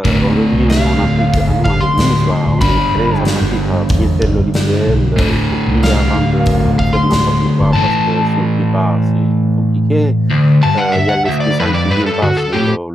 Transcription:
<<
  \new Staff \with { instrumentName = "Electric slide guitar" } { \time 4/4 \key g \major \tempo 4 = 94 r4 f''4. f''16 c'''4~ c'''16 | b''4 r2. | r4 f''4. f''16 c'''4~ c'''16 | a''4 r2. |
r8 a''16 fis''16 e''16 fis''16 e''16 d''16 b'16 d''16 b'16 a'16 fis'16 a'16 g'8 | }
  \new Staff \with { instrumentName = "Overdriven electric guitar" } { \clef bass \time 4/4 \key g \major <d, a, d>1 | <g, d g>1 | <d, a, d>1 | <a, e a>1 |
d,8 g,8 d,8 d,8 f,8 g,8 d,8 a,8 | }
  \new Staff \with { instrumentName = "Fingered electric bass" } { \clef bass \time 4/4 \key g \major d,,8 r16 c,8. d,,8 r16 d,,8 r16 d,,8 r16 d,,16 | g,,8 g,,8 r16 g,,8 r16 e,8. g,8 r16 b,,8 | d,,8 r16 c,8. d,,8 r16 d,,8 r16 d,,8 r16 g,,16 | r1 |
r1 | }
  \new DrumStaff \with { instrumentName = "Drums" } \drummode { \time 4/4 <hho bd>4 <hho sn>4 <hho bd>8 bd8 <hho sn>4 | <hho bd>4 <hho sn>4 <hho bd>8 bd8 <hho sn>4 | <hho bd>4 <hho sn>4 <hho bd>8 bd8 <hho sn>4 | r4 r4 r4 r4 |
r4 r4 r4 r4 | }
>>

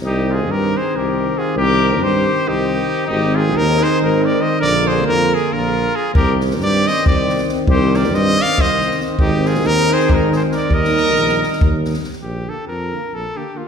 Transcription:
<<
  \new Staff \with { instrumentName = "Trumpet" } { \time 7/8 \key c \minor \tempo 4 = 138 g'8 aes'8 bes'8 c''8 bes'4 aes'8 | bes'4 c''4 g'4. | g'8 aes'8 bes'8 c''8 bes'8 d''8 ees''8 | d''8 c''8 bes'8 aes'8 bes'4 aes'8 |
bes'8 r8 d''8 ees''8 d''4 r8 | c''8 d''8 ees''8 f''8 ees''4 r8 | g'8 aes'8 bes'8 c''8 bes'8 c''8 d''8 | ees''2~ ees''8 r4 |
\key bes \major g'8 a'8 bes'4 a'8 g'8 f'8 | }
  \new Staff \with { instrumentName = "Trumpet" } { \time 7/8 \key c \minor ees'8 f'8 g'8 aes'8 g'4 f'8 | g'4 g'4 ees'4. | ees'8 f'8 ees'8 aes'8 ees'8 bes'8 c''8 | bes'8 aes'8 f'8 f'8 f'4 f'8 |
g'8 r8 g'8 c''8 g'4 r8 | g'8 bes'8 c''8 d''8 c''4 r8 | ees'8 f'8 ees'8 aes'8 ees'8 aes'8 bes'8 | bes'2~ bes'8 r4 |
\key bes \major r2. r8 | }
  \new Staff \with { instrumentName = "French horn" } { \time 7/8 \key c \minor c'2.~ c'8~ | c'2.~ c'8 | c'2.~ c'8 | bes2. r8 |
c'2.~ c'8~ | c'2.~ c'8 | c'2.~ c'8 | g2. r8 |
\key bes \major r8 bes8 r8 bes8 r8 bes8 bes8 | }
  \new Staff \with { instrumentName = "Euphonium" } { \clef bass \time 7/8 \key c \minor ees2.~ ees8~ | ees2.~ ees8 | ees2.~ ees8 | d2. r8 |
ees2.~ ees8~ | ees2.~ ees8 | ees2.~ ees8 | ees2. r8 |
\key bes \major r8 d8 r8 d8 r8 d8 d8 | }
  \new Staff \with { instrumentName = "Tuba" } { \clef bass \time 7/8 \key c \minor c,4 g,4 c,4. | c,4 g,4 c,4. | aes,,4 ees,4 aes,,4. | bes,,4 f,4 bes,,4. |
c,4 g,4 c,4. | c,4 g,4 c,4. | aes,,4 ees,4 aes,,4. | ees,4 bes,,4 ees,4. |
\key bes \major bes,,4 f,4 bes,,8 r4 | }
  \new DrumStaff \with { instrumentName = "Drums" } \drummode { \time 7/8 r4 r4 r4. | r4 r4 r4. | r4 r4 r4. | r4 r4 r4. |
bd8 sn16 sn16 sn8 sn16 sn16 bd8 sn16 sn16 sn8 | bd8 sn16 sn16 sn8 sn16 sn16 bd8 sn16 sn16 sn8 | bd8 sn16 sn16 sn8. sn16 bd8 sn8 sn8 | bd16 sn16 sn8 sn16 sn16 sn16 sn16 bd8 sn16 sn16 sn16 sn16 |
r4 r4 r4. | }
>>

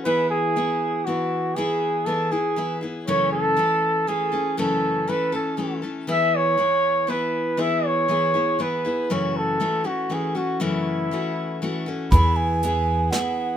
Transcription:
<<
  \new Staff \with { instrumentName = "Ocarina" } { \time 3/4 \key e \major \tempo 4 = 119 r2. | r2. | r2. | r2. |
r2. | r2. | r2. | r2. |
b''8 gis''4. fis''4 | }
  \new Staff \with { instrumentName = "Flugelhorn" } { \time 3/4 \key e \major b'8 gis'4. fis'4 | gis'4 a'8 gis'4 r8 | cis''8 a'4. gis'4 | a'4 b'8 a'4 r8 |
e''8 cis''4. b'4 | e''8 cis''4. b'4 | cis''8 a'4 fis'8 gis'8 fis'8 | e'2~ e'8 r8 |
r2. | }
  \new Staff \with { instrumentName = "Steel-string acoustic guitar" } { \time 3/4 \key e \major <e b e' gis'>4 <e b e' gis'>4 <e b e' gis'>4 | <e b e' gis'>4 <e b e' gis'>8 <b e' gis'>8 <e b e' gis'>8 <b e' gis'>8 | <fis, cis e a cis' a'>4 <e a cis' a'>4 <e a cis' a'>8 <e a cis' a'>8 | <fis, cis e a cis' a'>4 <e a cis' a'>8 <e a cis' a'>8 <e a cis' a'>8 <e a cis' a'>8 |
<e b e' gis'>4 <e b e' gis'>4 <e b e' gis'>4 | <e b e' gis'>4 <e b e' gis'>8 <b e' gis'>8 <e b e' gis'>8 <b e' gis'>8 | <fis, cis e a cis' fis'>4 <e a cis' fis'>8 <e a cis' fis'>8 <e a cis' fis'>8 <e a cis' fis'>8 | <fis, cis e a cis' fis'>4 <e a cis' fis'>4 <e a cis' fis'>8 <e a cis' fis'>8 |
<e b e' gis'>4 <e b e' gis'>4 <e b e' gis'>4 | }
  \new Staff \with { instrumentName = "Upright bass" } { \clef bass \time 3/4 \key e \major r2. | r2. | r2. | r2. |
r2. | r2. | r2. | r2. |
e,2 r4 | }
  \new DrumStaff \with { instrumentName = "Drums" } \drummode { \time 3/4 r4 r4 r4 | r4 r4 r4 | r4 r4 r4 | r4 r4 r4 |
r4 r4 r4 | r4 r4 r4 | r4 r4 r4 | r4 r4 r4 |
<hh bd>4 hh4 <hh sn>4 | }
>>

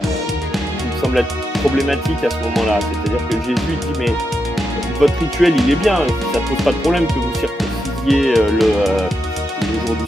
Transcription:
<<
  \new Staff \with { instrumentName = "Analog synth pad" } { \time 4/4 \key ees \minor \tempo 4 = 119 << { <ees'' ges'' ees'''>1~ | <ees'' ges'' ees'''>1 | <des'' f'' des'''>1~ | <des'' f'' des'''>1 |
<ees'' ges'' ees'''>1 | } \\ { bes'1~ | bes'1~ | bes'1~ | bes'1~ |
bes'1 | } >> }
  \new Staff \with { instrumentName = "Violin section" } { \time 4/4 \key ees \minor bes'4 aes'8 ges'8 ges'2 | ees'2 ees'4. r8 | bes'4 aes'8 ges'2 aes'8 | bes'8 aes'4 bes'2 r8 |
bes'4 aes'8 ges'8 ges'2 | }
  \new Staff \with { instrumentName = "Analog polysynth" } { \time 4/4 \key ees \minor <bes ees' ges' bes'>8. <bes ees' ges' aes'>8. <bes ees' ges' bes'>8 r16 <bes ees' ges' bes'>4 <bes ees' ges' bes'>8. | <bes ees' ges' bes'>8. <bes ees' ges' aes'>8. <bes ees' ges' bes'>8 r16 <bes ees' ges' bes'>4 <bes ees' ges' bes'>8. | <bes des' f' bes'>8. <bes des' f' aes'>8. <bes des' f' bes'>8 r16 <bes des' bes' f''>4 <bes des' f' bes'>8. | <bes des' f' bes'>8. <bes des' f' aes'>8. <bes des' f' bes'>8 r16 <bes des' f' bes'>8 <bes des' f' bes'>8. <bes des' f' bes'>16 r16 |
<bes ees' ges' bes'>8. <bes ees' ges' aes'>8. <bes ees' ges' bes'>8 r16 <bes ees' ges' bes'>4 <bes ees' ges' bes'>8. | }
  \new Staff \with { instrumentName = "Analog synth bass" } { \clef bass \time 4/4 \key ees \minor ees,8 ees,8 ees,8 ees,8 ees,8 ees,8 ees,8 ees,8 | ees,8 ees,8 ees,8 ees,8 ees,8 ees,8 ees,8 ees,8 | bes,,8 bes,,8 bes,,8 bes,,8 bes,,8 bes,,8 bes,,8 bes,,8 | bes,,8 bes,,8 bes,,8 bes,,8 bes,,8 bes,,8 bes,,8 bes,,8 |
ees,8 ees,8 ees,8 ees,8 ees,8 ees,8 ees,8 ees,8 | }
  \new DrumStaff \with { instrumentName = "Drums" } \drummode { \time 4/4 <cymc hh bd>16 hh16 <hh bd>16 hh16 <hh bd sn>16 hh16 hh16 hh16 <hh bd>16 hh16 hh16 hh16 <hh bd sn>16 hh16 hh16 hh16 | <hh bd>16 hh16 hh16 hh16 <hh bd sn>16 hh16 hh16 hh16 <hh bd>16 hh16 <hh bd>16 hh16 <hh bd sn>16 hh16 hh16 hh16 | <hh bd>16 hh16 <hh bd>16 hh16 <hh bd sn>16 hh16 hh16 hh16 <hh bd>16 hh16 hh16 hh16 <hh bd sn>16 hh16 hh16 hh16 | <hh bd>16 <hh sn>16 hh16 hh16 <hh bd sn>16 hh16 hh16 hh16 <hh bd>16 hh16 <hh bd>16 hh16 <hh bd sn>16 hh16 hh16 hh16 |
<hh bd>16 hh16 <hh bd>16 hh16 <hh bd sn>16 hh16 hh16 hh16 <hh bd>16 hh16 hh16 hh16 <hh bd sn>16 hh16 hh16 hh16 | }
>>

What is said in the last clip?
qui me semble être problématique à ce moment-là. C'est-à-dire que Jésus dit, mais euh, votre rituel, il est bien, ça ne pose pas de problème que vous circoncisiez euh, le, euh, le jour du